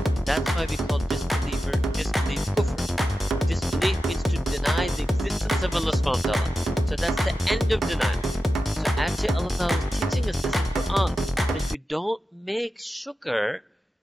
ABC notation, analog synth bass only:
X:1
M:4/4
L:1/16
Q:1/4=143
K:Ebmix
V:1 name="Analog synth bass" clef=bass
z F,,, F,,, F,,, z E,,, F,,, F,,, z F,,, F,,, F,,, z F,,, F,,, F,,, | z A,,, A,,, A,,, z G,,, G,,, G,,, z F,,, F,,, F,,, z G,,, G,,, G,,, | z F,,, F,,, F,,, z E,,, F,,, F,,, z F,,, F,,, F,,, z F,,, F,,, F,,, | z A,,, A,,, A,,, z G,,, G,,, G,,, z F,,, F,,, F,,, z F,,, F,,, F,,, |
z F,,, F,,, F,,, z E,,, F,,, F,,, z F,,, F,,, F,,, z F,,, F,,, F,,, | z A,,, A,,, A,,, z G,,, G,,, G,,, z F,,, F,,, F,,, z G,,, G,,, G,,, | z F,,, F,,, F,,, z E,,, F,,, F,,, z F,,, F,,, F,,, z F,,, F,,, F,,, |]